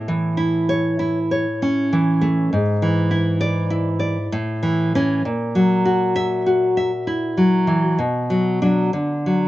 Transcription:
Already playing: A2
0.08 E3
0.37 E4
0.69 C#5
0.99 E4
1.31 C#5
1.62 C#4
1.93 E3
2.21 A3
2.53 G#2
2.82 E3
3.11 E4
3.41 D5
3.70 E4
3.99 D5
4.32 A2
4.63 E3
4.95 E3 C#4
5.25 A#2
5.55 F#3
5.85 F#4
6.16 E5
6.46 F#4
6.77 E5
7.07 E4
7.37 F#3
7.67 E3
7.99 B2
8.30 F#3
8.62 F#3 D4
8.93 D3
9.26 F#3

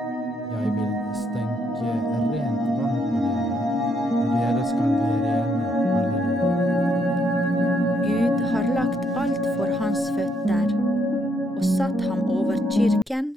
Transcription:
Already playing: B3 D#4 D#5
0.64 G#3 A#3
0.97 C#4
1.81 A#3
4.10 A#3
4.15 C#5
4.45 C#4
4.78 D#4
5.84 F#3
6.42 F3
10.45 G#3
10.78 B3
11.12 C#4
11.28 D#4
11.61 F#3
11.94 A#3
12.28 B3
12.51 D#5
12.76 G#3

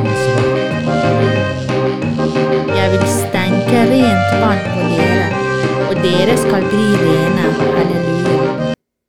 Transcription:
0.05 C2 G4 C5, cowbell, long guiro
0.22 high conga
0.37 C4 D#4 G4, cowbell, high conga, short guiro
0.55 C5 D#5, short guiro
0.71 D#2 C5 D#5, cowbell, high conga, low conga, long guiro
0.86 C4 D#4 G4 D5 F5, high conga
1.03 D#2 C4 D#4 G4, cowbell, high conga, short guiro
1.20 C5 D#5, short guiro
1.36 C2, cowbell, low conga, long guiro
1.53 high conga
1.69 C4 D#4 G4, cowbell, high conga, short guiro
1.86 short guiro
2.02 D#2, cowbell, high conga, low conga, long guiro
2.18 C4 D#4 G4
2.35 D#2 C4 D#4 G4, cowbell, high conga, short guiro
2.52 short guiro
2.68 G1 A#4 D5, cowbell, long guiro
2.85 high conga
3.00 A#3 D4 G4, cowbell, high conga, short guiro
3.17 D5 F5, short guiro
3.34 A#1 D5 G5, cowbell, high conga, low conga, long guiro
3.50 A#3 D4 G4, high conga
3.66 A#1 A#3 D4 G4 D5 A5, cowbell, high conga, short guiro
3.83 high conga, short guiro
3.99 G1 D5 F5, cowbell, long guiro
4.16 high conga
4.32 A#3 D4 G4, cowbell, high conga, short guiro
4.50 D#5 G5, short guiro
4.65 A#1 D5 A5, cowbell, high conga, low conga, long guiro
4.81 A#3 D4 G4
4.98 G2 A#3 D4 G4 G5 A#5, cowbell, high conga, low timbale, short guiro
5.14 short guiro
5.31 C2 G4 C5, cowbell, long guiro
5.47 high conga
5.63 C4 D#4 G4, cowbell, high conga, short guiro
5.80 A#4 D5, short guiro
5.96 D#2 C5 D#5, cowbell, high conga, low conga, long guiro
6.12 C4 D#4 G4 A4 C5
6.28 D#2 C4 D#4 G4, cowbell, high conga, low timbale, short guiro
6.45 G4 A#4, short guiro
6.62 C2 G4 C5, cowbell, low conga, long guiro
6.79 high conga
6.94 C4 D#4 G4, cowbell, high conga, short guiro
7.11 short guiro
7.27 D#2, cowbell, high conga, low conga, long guiro
7.43 C4 D#4 G4, high timbale
7.59 D#2 C4 D#4 G4, cowbell, high conga, low conga, high timbale, short guiro
7.76 high conga, low timbale, short guiro
7.92 C2 G4 C5, high conga, long guiro
8.24 C4 D#4 G4, high conga, short guiro
8.42 A#4 D5, short guiro
8.58 D#2 C5 D#5, high conga, long guiro

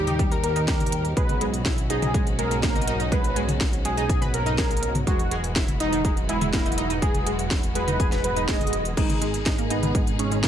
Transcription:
Already playing: D#2 G#2 A#2 D#3 G3 D#4 G4
0.07 D#4 D#5, closed hi-hat, mid tom
0.19 G3 G4, kick, closed hi-hat
0.32 A#4 A#5, closed hi-hat
0.44 A#4, closed hi-hat
0.56 D#4 D#5, closed hi-hat
0.68 G3 G4 A#4, kick, snare, closed hi-hat
0.80 closed hi-hat, mid tom
0.86 closed hi-hat
0.92 closed hi-hat
1.05 closed hi-hat
1.17 B1 B2 C#3 F#3 G#3 C#4 F#4 G#4 B4, kick, closed hi-hat
1.29 closed hi-hat, mid tom
1.41 G#3 G#4, closed hi-hat
1.54 closed hi-hat
1.66 E4 E5, kick, snare, closed hi-hat
1.78 closed hi-hat
1.90 D#4 G#4 D#5, closed hi-hat
2.02 D#3 D#4, closed hi-hat, mid tom
2.14 G#3 G#4, kick, closed hi-hat
2.27 closed hi-hat
2.39 G#3 G#4 A#4, closed hi-hat
2.51 G#3 G#4, closed hi-hat
2.63 A#3 A#4, kick, snare, closed hi-hat
2.75 D#4 D#5, closed hi-hat, mid tom
2.82 closed hi-hat
2.87 D#4 D#5, closed hi-hat
3.00 D#4 D#5, closed hi-hat
3.12 G#3 G#4 B4, kick, closed hi-hat
3.24 closed hi-hat
3.36 G#3 G#4, closed hi-hat
3.49 closed hi-hat, mid tom
3.61 kick, snare, closed hi-hat
3.73 closed hi-hat
3.85 G#3 G#4, closed hi-hat
3.97 D#4 D#5, closed hi-hat
4.09 G#4 G#5, kick, closed hi-hat
4.22 B4 B5, closed hi-hat, mid tom
4.34 A#4, closed hi-hat
4.46 D#4 D#5, closed hi-hat
4.58 G#3 G#4 A#4, kick, snare, closed hi-hat
4.71 closed hi-hat
4.77 closed hi-hat
4.83 closed hi-hat
4.95 closed hi-hat, mid tom
5.07 E1 E3 F#3 G#3 B3 F#4 G#4, kick, closed hi-hat
5.19 closed hi-hat
5.31 G#3 G#4, closed hi-hat
5.44 closed hi-hat
5.56 E4 E5, kick, snare, closed hi-hat
5.68 closed hi-hat, mid tom
5.80 D#4 D#5, closed hi-hat
5.93 D#3 D#4, closed hi-hat
6.05 G#3 G#4, kick, closed hi-hat
6.17 closed hi-hat
6.29 G#3 E4 G#4, closed hi-hat
6.41 G#3 G#4, closed hi-hat, mid tom
6.53 A#3 E4 A#4, kick, snare, closed hi-hat
6.66 D#4 D#5, closed hi-hat
6.72 closed hi-hat
6.78 D#4 D#5, closed hi-hat
6.90 D#4 D#5, closed hi-hat
7.02 G#3 G#4, kick, closed hi-hat
7.14 closed hi-hat, mid tom
7.27 G#3 G#4, closed hi-hat
7.39 closed hi-hat
7.51 kick, snare, closed hi-hat
7.63 closed hi-hat
7.75 G#3 G#4 B4, closed hi-hat
7.88 D#4 D#5, closed hi-hat, mid tom
8.00 G#4 G#5, kick, closed hi-hat, swell
8.12 B4 B5, snare, closed hi-hat
8.24 B4, closed hi-hat
8.36 D#4 D#5, closed hi-hat
8.49 G#3 G#4 D#5, kick, snare, closed hi-hat
8.61 closed hi-hat, mid tom
8.67 closed hi-hat
8.73 closed hi-hat
8.85 closed hi-hat
8.97 G#1 G#2 B2 D#3 G#3 D#4 G#4, kick, closed hi-hat, crash
9.10 closed hi-hat, mid tom
9.22 G#3 G#4, closed hi-hat
9.34 closed hi-hat
9.46 D#4 D#5, kick, snare, closed hi-hat
9.58 A#3 A#4, closed hi-hat
9.70 B3 D#4 D#5, closed hi-hat
9.83 D#3 D#4, closed hi-hat, mid tom
9.95 G#3 G#4, kick, closed hi-hat
10.07 closed hi-hat
10.19 G#3 C#4 G#4, closed hi-hat
10.32 G#3 G#4, closed hi-hat
10.44 A#3 C#4 A#4, kick, snare, closed hi-hat

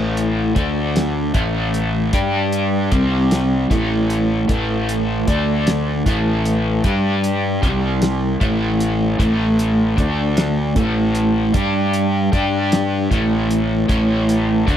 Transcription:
Already playing: A1 A2 E3 A3
0.17 closed hi-hat
0.55 D2 D3 A3 D4, kick, closed hi-hat
0.96 snare, closed hi-hat
1.34 A1 A2 E3 A3, kick, closed hi-hat
1.74 closed hi-hat
2.13 G2 G3 D4 G4, kick, closed hi-hat
2.53 closed hi-hat
2.91 C2 C3 G3 C4, kick, closed hi-hat
3.31 snare, closed hi-hat
3.70 A1 A2 E3 A3, kick, closed hi-hat
4.10 closed hi-hat
4.49 A1 A2 E3 A3, kick, closed hi-hat
4.89 closed hi-hat
5.27 D2 D3 A3 D4, kick, closed hi-hat
5.67 snare, closed hi-hat
6.06 A1 A2 E3 A3, kick, closed hi-hat
6.45 closed hi-hat
6.84 G2 G3 D4 G4, kick, closed hi-hat
7.24 closed hi-hat
7.63 C2 C3 G3 C4, kick, closed hi-hat
8.02 snare, closed hi-hat
8.40 A1 A2 E3 A3, kick, closed hi-hat
8.80 closed hi-hat
9.19 A1 A2 E3 A3, kick, closed hi-hat
9.59 closed hi-hat
9.97 D2 D3 A3 D4, kick, closed hi-hat
10.37 snare, closed hi-hat
10.76 A1 A2 E3 A3, kick, closed hi-hat
11.15 closed hi-hat
11.54 G2 G3 D4 G4, kick, closed hi-hat
11.94 closed hi-hat
12.32 G2 G3 D4 G4, kick, closed hi-hat
12.72 snare, closed hi-hat
13.11 A1 A2 E3 A3, kick, closed hi-hat
13.51 closed hi-hat
13.88 A1 A2 E3 A3, kick, closed hi-hat
14.29 closed hi-hat
14.67 D2 D3 A3 D4, kick, closed hi-hat

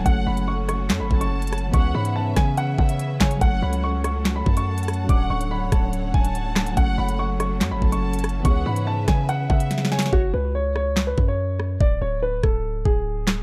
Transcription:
Already playing: F#5
0.00 F#3 A3
0.06 F#1 F#3 C#4 A4 F#5, kick, closed hi-hat
0.11 C#5
0.27 F#1 B5
0.37 closed hi-hat
0.48 C#6
0.69 C#6, cross-stick, closed hi-hat
0.90 F#2, snare, clap, closed hi-hat
1.00 F#1 B5
1.08 F#1 F#3 A3 C#4 A5, kick
1.12 A4 C#5
1.21 C#6, closed hi-hat
1.42 closed hi-hat
1.47 closed hi-hat
1.53 cross-stick, closed hi-hat
1.58 closed hi-hat
1.68 E3 B3
1.73 C#2 C#3 C#4 G#4 B4 E5 F#5 C#6, kick, closed hi-hat
1.79 C#5
1.94 G#2 B5
2.05 closed hi-hat
2.16 A5
2.36 C#3 G#5, kick, cross-stick, snare, closed hi-hat
2.57 F#5, closed hi-hat
2.78 C#3 E5 F#5, kick
2.89 closed hi-hat
2.99 closed hi-hat
3.20 C#3 C#5 G#5, kick, snare, clap
3.31 closed hi-hat
3.36 F#3 A3
3.41 F#1 F#3 C#4 A4 F#5, kick, closed hi-hat
3.47 C#5
3.62 C#2 B5
3.73 closed hi-hat
3.84 C#6
4.04 C#6, cross-stick, closed hi-hat
4.25 snare, clap, closed hi-hat
4.36 B5
4.46 F#2 A5, kick
4.57 C#6, closed hi-hat
4.78 closed hi-hat
4.83 closed hi-hat
4.88 cross-stick, closed hi-hat
4.93 closed hi-hat
5.04 F#3 C#4
5.09 D1 D3 A3 D4 A4 C#5 F#5 D6, kick, closed hi-hat
5.15 C#5
5.30 D1 C#6
5.41 closed hi-hat
5.51 B5
5.72 D1 A5, kick, cross-stick, closed hi-hat
5.93 closed hi-hat
6.14 D1 G#5 A5, kick
6.25 closed hi-hat
6.35 closed hi-hat
6.56 cross-stick, snare, clap
6.67 closed hi-hat
6.71 F#3 A3
6.77 F#1 F#3 C#4 A4 F#5, kick, closed hi-hat
6.83 C#5
6.98 F#1 B5
7.08 closed hi-hat
7.19 C#6
7.40 C#6, cross-stick, closed hi-hat
7.61 F#2, snare, clap, closed hi-hat
7.71 F#1 B5
7.79 F#1 F#3 A3 C#4 A5, kick
7.83 A4 C#5
7.92 C#6, closed hi-hat
8.13 closed hi-hat
8.19 closed hi-hat
8.24 cross-stick, closed hi-hat
8.29 closed hi-hat
8.39 E3 B3
8.45 C#2 C#3 C#4 G#4 B4 E5 F#5 C#6, kick, closed hi-hat
8.50 C#5
8.66 G#2 B5
8.76 closed hi-hat
8.87 A5
9.08 C#3 G#5, kick, cross-stick, snare, closed hi-hat
9.29 F#5, closed hi-hat
9.50 C#3 E5 F#5, kick
9.60 closed hi-hat
9.71 snare, closed hi-hat
9.78 snare
9.85 snare
9.92 C#5 G#5, snare
9.99 snare, closed hi-hat
10.06 snare
10.13 F#1 F#4, kick
10.34 C#2 B4
10.55 C#5
10.76 C#5, cross-stick
10.97 snare, clap
11.07 B4
11.18 F#2, kick
11.28 C#5
11.60 cross-stick
11.80 D1 D5, kick
12.01 D1 C#5
12.22 B4
12.43 D1 A4, kick, cross-stick
12.85 D1 G#4, kick
13.27 cross-stick, snare, clap

